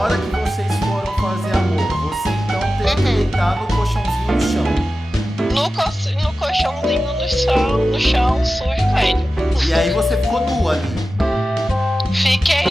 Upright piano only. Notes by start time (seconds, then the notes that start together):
0.09 E3 G3 D4 F#4 D5
0.34 F#5
0.45 G5
0.69 G#5
0.82 A5
1.07 B5
1.19 C6
1.44 D#5
1.53 C3 F#3 A#3 F4 F#5
1.78 A#5
1.91 C6
2.12 A#5
2.26 G#5
2.50 F#5
2.62 G5
2.85 D5
2.97 D3 G3 B3 F#4
3.34 F#5
3.56 A5
3.72 B5
3.96 G#5
4.08 A5
4.28 D3 A3 B3 F4 D5
4.38 E5
4.43 F5
4.64 D3 G#3 B3 E4 G#5
5.38 C3 G3 A3 E4
6.83 A3 C4 D#4 F#4 B4
7.55 A3 C4 D#4 F#4 B4
8.04 A3 C4 D#4 F#4 C5
9.01 G3 D4 E4 F#4 B4
9.37 G3 D4 E4 F#4 D5
11.20 A3 C4 E4 G4 C5
12.65 F#3 C4 D4